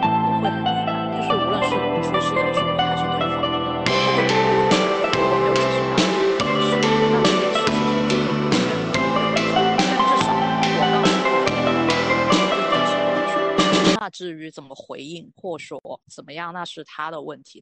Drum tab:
CC |---------|---------|---------|x--------|
RD |---------|---------|---------|---x--x--|
SD |---------|---------|---------|------o--|
BD |---------|---------|---------|o--------|

CC |---------|---------|---------|---------|
RD |x--x--x--|x--x--x--|x--x--x--|x--x--x--|
SD |------o--|------o--|------o--|------o--|
BD |o--------|o--------|o--------|o--------|

CC |---------|---------|---------|
RD |x--x--x--|x--x--x--|---------|
SD |------o--|------o--|------ooo|
BD |o--------|o--------|---------|